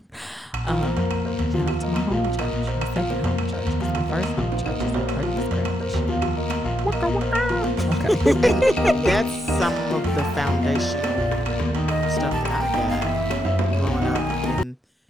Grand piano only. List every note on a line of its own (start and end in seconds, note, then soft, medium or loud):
0.68 0.80 F3 medium
0.68 0.80 F4 medium
0.68 0.80 F5 medium
0.82 0.94 A#3 medium
0.82 0.94 A#4 medium
0.82 0.95 C5 medium
0.97 1.20 A#3 medium
0.97 1.20 A#4 medium
0.97 1.20 C5 medium
1.25 1.48 A#3 medium
1.25 1.49 A#4 medium
1.25 1.49 C5 medium
1.54 1.65 F3 medium
1.54 1.66 F4 medium
1.54 1.66 F5 medium
1.68 1.80 F3 medium
1.68 1.80 F4 medium
1.68 1.80 F5 medium
1.83 2.06 A#3 medium
1.83 2.06 A#4 medium
1.83 2.06 D#5 medium
2.11 2.34 F3 medium
2.11 2.34 F4 medium
2.11 2.34 F5 medium
2.39 2.62 A#3 medium
2.39 2.62 A#4 medium
2.39 2.63 D#5 medium
2.67 2.90 A#3 medium
2.67 2.91 A#4 medium
2.67 2.91 C5 medium
2.96 3.08 F3 medium
2.96 3.08 F4 medium
2.96 3.08 F5 medium
3.10 3.22 A#3 medium
3.10 3.22 A#4 medium
3.10 3.22 C5 medium
3.25 3.48 A#3 medium
3.25 3.48 A#4 medium
3.25 3.48 C5 medium
3.53 3.76 A#3 medium
3.53 3.76 A#4 medium
3.53 3.76 C5 medium
3.81 3.93 F3 medium
3.81 3.93 F4 medium
3.81 3.93 F5 medium
3.95 4.07 F3 medium
3.95 4.07 F4 medium
3.95 4.07 F5 medium
4.09 4.32 A#3 medium
4.09 4.32 A#4 medium
4.09 4.33 D#5 medium
4.37 4.61 F3 medium
4.37 4.61 F4 medium
4.37 4.61 F5 medium
4.67 4.90 A#3 medium
4.67 4.90 A#4 medium
4.67 4.90 D#5 medium
4.94 5.18 A#3 medium
4.94 5.18 A#4 medium
4.94 5.18 C5 medium
5.23 5.34 F3 medium
5.23 5.35 F4 medium
5.23 5.35 F5 medium
5.37 5.49 A#3 medium
5.37 5.49 A#4 medium
5.37 5.49 C5 medium
5.51 5.74 A#3 medium
5.51 5.75 A#4 medium
5.51 5.75 C5 medium
5.80 6.03 A#3 medium
5.80 6.03 A#4 medium
5.80 6.03 C5 medium
6.09 6.20 F3 medium
6.09 6.20 F4 medium
6.09 6.20 F5 medium
6.22 6.34 F3 medium
6.22 6.34 F4 medium
6.22 6.34 F5 medium
6.36 6.60 A#3 medium
6.36 6.60 A#4 medium
6.36 6.60 D#5 medium
6.65 6.88 F3 medium
6.65 6.88 F4 medium
6.65 6.88 F5 medium
6.93 7.16 A#3 medium
6.93 7.16 A#4 medium
6.93 7.16 D#5 medium
7.21 7.44 A#3 medium
7.21 7.45 A#4 medium
7.21 7.45 C5 medium
7.50 7.61 F3 medium
7.50 7.62 F4 medium
7.50 7.62 F5 medium
7.63 7.75 A#3 medium
7.63 7.75 A#4 medium
7.63 7.75 C5 medium
7.77 8.01 A#3 medium
7.77 8.01 A#4 medium
7.77 8.02 C5 medium
8.06 8.29 A#3 medium
8.06 8.30 A#4 medium
8.06 8.30 C5 medium
8.35 8.46 F3 medium
8.35 8.47 F4 medium
8.35 8.47 F5 medium
8.49 8.58 G4 medium
8.49 8.58 A#4 medium
8.49 8.58 D#5 medium
8.77 8.86 G4 medium
8.77 8.86 A#4 medium
8.77 8.86 D#5 medium
9.05 9.14 G4 medium
9.05 9.14 A#4 medium
9.05 9.15 D#5 medium
9.48 9.58 G4 medium
9.48 9.57 A#4 medium
9.48 9.57 D#5 medium
9.77 9.88 A#3 medium
9.77 9.89 A#4 medium
9.91 10.02 F3 medium
9.91 10.03 F4 medium
10.05 10.28 A3 medium
10.05 10.28 A4 medium
10.34 10.45 A#3 medium
10.34 10.45 A#4 medium
10.48 10.71 F4 medium
10.48 10.71 F5 medium
10.76 10.99 F3 medium
10.76 10.99 F4 medium
11.04 11.16 C4 medium
11.04 11.16 C5 medium
11.18 11.41 F4 medium
11.18 11.41 F5 medium
11.47 11.70 A#3 medium
11.47 11.70 A#4 medium
11.75 11.98 D#3 medium
11.75 11.98 D#4 medium
12.03 12.15 A#3 medium
12.03 12.15 A#4 medium
12.17 12.29 D#3 medium
12.17 12.29 D#4 medium
12.32 12.55 G3 medium
12.32 12.55 G4 medium
12.59 12.71 A#3 medium
12.59 12.71 A#4 medium
12.74 12.97 D#4 medium
12.74 12.97 D#5 medium
13.02 13.25 E3 medium
13.02 13.26 E4 medium
13.31 13.42 C#4 medium
13.31 13.42 C#5 medium
13.44 13.68 E4 medium
13.44 13.68 E5 medium
13.73 13.96 C#4 medium
13.73 13.96 C#5 medium
14.01 14.24 D#3 medium
14.01 14.25 D#4 medium
14.30 14.41 A#3 medium
14.30 14.41 A#4 medium
14.44 14.56 D#3 medium
14.44 14.56 D#4 medium
14.58 14.63 F#3 medium
14.58 14.63 F#4 medium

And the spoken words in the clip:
uh, shout out to my home church, my second home church, because my first home church is in Turkey Scratch. Waka waka. Okay. and that's some of the foundational stuff that I got growing up in